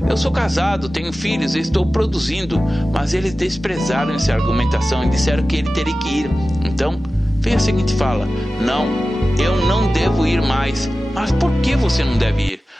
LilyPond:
<<
  \new Staff \with { instrumentName = "Clean electric guitar" } { \time 6/8 \key a \dorian \tempo 4. = 48 r2. | r4. b'16 d''16 e''16 cis''16 b'16 a'16~ | a'16 r8 d''16 bes'16 g'8 r4 r16 | \key g \lydian r2 r16 d''16 b'16 g'16~ |
g'16 r2 r8. | }
  \new Staff \with { instrumentName = "String section" } { \time 6/8 \key a \dorian r2. | r2. | r2. | \key g \lydian <g fis' a' b'>2. |
<a cis' gis'>4. <c' d' e' b'>4. | }
  \new Staff \with { instrumentName = "Tine electric piano" } { \time 6/8 \key a \dorian <e g a c' d'>4 r8 <e g a c' e'>4 r8 | <e g a b d'>4 r8 <e g a b d'>4 r8 | <f g bes c' d'>4 r8 <e fis a c' d'>4 r8 | \key g \lydian <g a b d' fis'>4 r8 <g a b d' fis'>4 r8 |
<a b cis' e' gis'>4 r8 <g c' d' e' b'>4 r8 | }
  \new Staff \with { instrumentName = "Fingered electric bass" } { \clef bass \time 6/8 \key a \dorian d,2 d,8 bes,,8 | a,,2 g,,8 cis,8 | c,4. d,8 c,8 gis,,8 | \key g \lydian g,,2 fis,,8 bes,,8 |
a,,4. c,8 b,,8 gis,,8 | }
>>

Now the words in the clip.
Eu sou casado, tenho filhos e estou produzindo. Mas eles desprezaram essa argumentação e disseram que ele teria que ir. Então, veio a seguinte fala: Não, eu não devo ir mais. Mas por que você não deve ir?